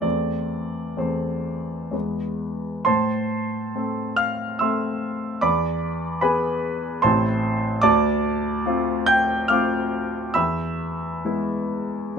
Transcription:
0.00 0.96 E2 soft
0.00 0.96 A3 soft
0.00 0.97 C4 soft
0.00 0.97 A4 soft
0.00 0.99 D5 medium
0.97 1.89 E2 soft
0.97 1.90 A3 soft
0.97 1.90 C4 soft
0.97 1.90 A4 soft
0.97 1.93 C5 soft
1.91 2.84 E2 soft
1.91 2.84 G#3 soft
1.91 2.85 B3 soft
1.91 2.85 B4 soft
2.85 3.73 A2 medium
2.85 4.15 C5 medium
2.85 4.15 A5 medium
2.85 4.18 C6 medium
3.75 4.57 A3 soft
3.75 4.57 C4 soft
3.75 4.58 A4 soft
4.16 4.57 F5 medium
4.16 4.60 F6 medium
4.59 5.40 A3 soft
4.59 5.40 C4 soft
4.59 5.40 A4 soft
4.59 5.39 E5 soft
4.59 5.40 C6 medium
4.59 5.43 E6 medium
5.41 6.21 E2 medium
5.41 6.19 D5 medium
5.41 6.19 B5 medium
5.41 6.23 D6 medium
6.21 6.99 B3 soft
6.21 6.99 G#4 soft
6.21 6.99 B4 medium
6.21 6.99 G#5 medium
6.21 7.03 B5 medium
7.02 7.81 A1 medium
7.02 7.80 A3 soft
7.02 7.80 C4 soft
7.02 7.80 E4 soft
7.02 7.79 C5 medium
7.02 7.79 A5 medium
7.02 7.83 C6 medium
7.82 8.63 D2 medium
7.82 9.03 D5 medium
7.82 9.03 A5 medium
7.82 9.07 D6 medium
8.66 9.46 A3 soft
8.66 9.46 C4 medium
8.66 9.46 F4 medium
9.06 9.47 G5 medium
9.06 9.49 G6 loud
9.48 10.32 A3 soft
9.48 10.32 C4 soft
9.48 10.33 F4 medium
9.48 10.32 F5 medium
9.48 10.32 D6 medium
9.48 10.35 F6 medium
10.34 11.23 E2 medium
10.34 12.13 E5 medium
10.34 12.13 B5 medium
10.34 12.16 E6 medium
11.25 12.13 G#3 soft
11.25 12.13 B3 soft
11.25 12.13 E4 soft

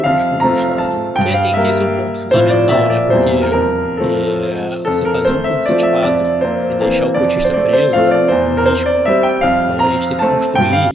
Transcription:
0.04 0.42 F2 medium
0.04 0.42 F5 medium
0.40 1.14 A3 soft
0.40 1.14 C4 soft
0.40 1.14 F4 soft
0.40 0.80 A#5 medium
0.78 1.16 A5 medium
1.16 1.56 G2 medium
1.16 1.36 G5 medium
1.34 1.55 F5 medium
1.54 2.29 G3 soft
1.54 2.29 A#3 soft
1.54 2.29 A#4 soft
1.54 2.13 E5 medium
2.31 2.71 A2 soft
2.31 2.68 F3 soft
2.31 2.68 C4 soft
2.31 2.69 F4 soft
2.31 2.51 C5 medium
2.50 2.71 D5 medium
2.69 3.11 A#2 soft
2.69 3.09 F3 soft
2.69 3.09 A#3 soft
2.69 3.09 F4 soft
2.69 2.91 E5 medium
2.90 3.11 D5 medium
3.10 3.53 E2 soft
3.10 3.51 G3 soft
3.10 3.51 A#3 soft
3.10 3.51 C4 soft
3.10 3.43 C5 medium
3.42 3.50 A#4 soft
3.52 3.98 F2 soft
3.52 3.99 A#4 medium
3.97 4.82 F3 soft
3.97 4.82 A3 soft
3.97 4.83 C4 soft
3.97 4.65 A4 soft
4.85 5.26 F2 soft
4.85 5.05 A4 medium
5.05 5.26 A#4 medium
5.25 5.63 A3 soft
5.25 5.63 C4 soft
5.25 5.46 C5 medium
5.44 5.65 E5 medium
5.66 6.01 F3 soft
5.66 6.01 A3 soft
5.66 6.02 C4 soft
5.66 5.85 D5 medium
5.83 6.03 E5 medium
6.03 6.42 F2 soft
6.03 6.42 D5 medium
6.41 6.78 A#3 soft
6.41 6.78 C4 soft
6.41 6.99 C5 medium
6.80 7.14 E3 soft
6.80 7.14 A#3 soft
6.80 7.14 C4 soft
7.14 7.55 F2 soft
7.14 7.45 D5 medium
7.44 7.56 C5 medium
7.53 7.91 A3 soft
7.53 7.91 C4 soft
7.53 7.75 D5 medium
7.73 7.94 C5 medium
7.93 8.27 F3 soft
7.93 8.28 A3 soft
7.93 8.28 C4 soft
7.93 8.12 F5 medium
8.11 8.30 D5 medium
8.28 8.67 E2 medium
8.28 8.57 C5 medium
8.57 8.67 A#4 medium
8.66 9.03 C4 soft
8.66 8.86 C5 medium
8.86 9.06 D5 medium
9.05 9.41 G3 soft
9.05 9.41 C4 soft
9.05 9.25 E5 medium
9.23 9.43 G5 medium
9.41 9.80 F2 medium
9.41 9.81 F5 medium
9.79 10.17 C4 soft
9.79 10.20 A#5 medium
10.19 10.54 A3 soft
10.19 10.54 C4 medium
10.19 10.56 A5 medium
10.55 10.91 G2 medium
10.55 10.74 G5 medium
10.73 10.91 F5 medium

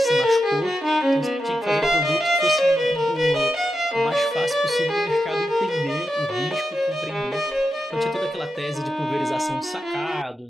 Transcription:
0.07 0.25 B4 loud
0.25 0.44 A#4 medium
0.45 0.63 G#4 medium
0.65 0.82 F#4 medium
0.84 1.01 D#4 medium
1.04 1.21 C#4 medium
1.23 1.41 B3 medium
1.42 1.61 A#3 medium
1.64 1.82 G#3 loud
1.85 2.02 F5 medium
2.05 2.22 D#5 medium
2.23 2.40 F5 medium
2.41 2.59 D#5 medium
2.60 2.78 C#5 medium
2.78 2.97 B4 medium
2.98 3.16 A#4 medium
3.18 3.36 B4 medium
3.37 3.54 D#5 medium
3.57 3.74 F#5 medium
3.76 3.93 F5 medium
3.94 4.11 A#3 medium
4.14 4.31 D5 medium
4.33 4.51 B4 medium
4.53 4.71 D5 medium
4.71 4.89 B4 medium
4.91 5.09 G#4 medium
5.09 5.28 A#4 medium
5.31 5.48 G#4 medium
5.50 5.68 A#4 medium
5.71 5.88 B4 medium
5.89 6.08 D#5 medium
6.10 6.30 D5 medium
6.32 6.51 F#4 medium
6.53 6.72 D#5 medium
6.74 6.92 C#5 medium
6.94 7.12 D#5 medium
7.12 7.32 G#3 medium
7.34 7.53 D#5 medium
7.54 7.73 C#5 medium
7.74 7.94 D#5 medium
7.93 8.14 A#3 medium
8.16 8.36 D5 soft
8.36 8.57 B4 soft
8.57 8.79 D5 soft
8.78 9.62 D#4 medium
9.64 9.85 F#4 medium
9.84 10.06 F4 medium
10.07 10.22 F#4 medium

